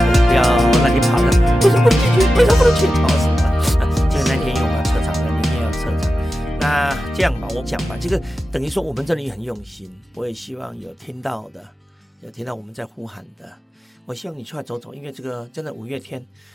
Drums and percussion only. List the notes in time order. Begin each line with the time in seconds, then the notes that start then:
0.00 shaker
0.14 kick, closed hi-hat, shaker
0.29 shaker
0.44 closed hi-hat, shaker
0.58 shaker
0.73 snare, closed hi-hat, shaker
0.88 shaker
1.03 closed hi-hat, shaker
1.17 shaker
1.32 kick, closed hi-hat, shaker
1.47 shaker
1.62 closed hi-hat, shaker
1.76 shaker
1.91 snare, closed hi-hat, shaker
2.06 shaker
2.20 closed hi-hat, shaker
2.35 shaker
2.50 kick, closed hi-hat, crash
2.79 closed hi-hat
3.09 snare, closed hi-hat
3.38 kick, closed hi-hat
3.67 kick, closed hi-hat
3.97 kick, closed hi-hat
4.26 snare, closed hi-hat
4.56 closed hi-hat
4.85 kick, closed hi-hat
5.14 closed hi-hat
5.44 snare, closed hi-hat
5.73 closed hi-hat
6.03 kick, closed hi-hat
6.32 closed hi-hat
6.62 snare, closed hi-hat
6.91 closed hi-hat
7.20 kick, closed hi-hat
7.50 closed hi-hat
7.79 snare, closed hi-hat
8.08 kick, closed hi-hat
8.38 kick, closed hi-hat
8.67 kick, closed hi-hat
8.97 snare, closed hi-hat
9.26 closed hi-hat
9.55 kick, closed hi-hat
9.85 closed hi-hat
10.14 snare, closed hi-hat
10.44 closed hi-hat
10.73 kick, closed hi-hat
11.03 closed hi-hat
11.32 snare, closed hi-hat
11.62 closed hi-hat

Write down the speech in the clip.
对，不要那天跑了，为什么不能进去？为什么不能去？吵死我了！就是那天因为我们要撤场，那连夜要撤场。那这样吧，我讲吧，这个等于说我们这里也很用心，我也希望有听到的，有听到我们在呼喊的，我希望你出来走走，因为这个真的五月天